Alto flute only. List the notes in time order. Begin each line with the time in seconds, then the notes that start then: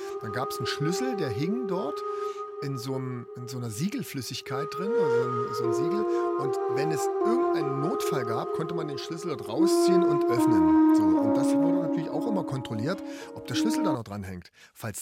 Already playing: G4
0.10 G#4
0.89 G4
1.68 G#4
4.46 G#4
4.83 A#4
5.22 G#4
5.63 F4
6.43 G4
7.21 F4
7.60 G#4
9.57 F4
10.37 D#4
11.17 C#4
13.53 D#4